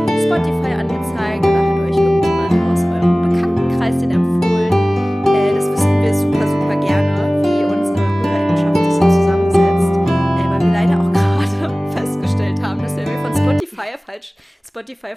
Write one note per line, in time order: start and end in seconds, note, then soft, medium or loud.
0.00 0.36 A2 medium
0.00 0.36 D3 medium
0.00 0.33 A3 medium
0.00 0.35 D4 medium
0.08 1.41 A4 loud
0.36 1.41 E2 medium
0.64 1.16 G3 soft
0.89 2.46 E3 medium
0.89 2.46 C4 soft
1.18 2.50 G3 soft
1.43 2.21 E2 medium
1.43 1.96 G4 medium
1.97 2.22 G4 medium
2.22 2.48 E2 medium
2.22 2.49 E4 medium
2.49 4.66 F2 medium
2.49 3.01 F3 soft
2.49 2.75 A3 soft
2.49 3.02 C4 soft
2.49 4.42 F4 medium
2.76 3.29 A3 soft
3.02 4.12 F3 medium
3.02 3.56 C4 soft
3.30 4.66 A3 soft
3.56 4.13 C3 medium
3.56 4.65 C4 soft
4.13 4.65 F3 medium
4.42 4.69 A4 loud
4.69 5.77 G2 medium
4.69 5.25 G4 medium
4.96 5.51 B3 soft
5.24 6.31 D3 medium
5.24 6.34 G4 medium
5.52 6.60 B3 soft
5.78 6.83 G2 medium
5.78 6.87 D4 medium
6.32 7.41 D3 medium
6.32 6.88 E4 medium
6.61 6.84 B3 soft
6.88 7.93 G2 medium
6.88 7.96 D4 medium
7.16 7.69 G3 soft
7.44 7.96 F4 medium
7.69 9.27 G3 soft
7.94 8.97 G2 medium
7.94 8.75 E4 medium
8.24 9.02 D4 medium
8.49 8.98 E3 medium
8.75 9.01 A4 loud
9.00 11.11 F2 medium
9.00 9.53 G4 medium
9.27 9.81 G3 soft
9.53 10.60 F3 medium
9.53 10.07 G4 medium
9.81 10.87 G3 soft
10.06 10.60 C3 medium
10.06 10.60 E4 medium
10.60 11.11 F3 medium
10.60 11.14 F4 medium
10.87 11.41 G3 soft
11.14 12.22 G2 medium
11.14 13.06 G4 medium
11.43 11.95 B3 soft
11.68 12.78 D3 medium
11.68 12.22 D4 soft
11.96 13.06 B3 soft
12.23 13.32 G2 medium
12.23 13.32 D4 soft
12.79 13.60 D3 medium
13.06 13.32 B3 soft
13.06 13.34 E4 medium
13.34 13.60 G2 medium
13.34 13.60 D4 medium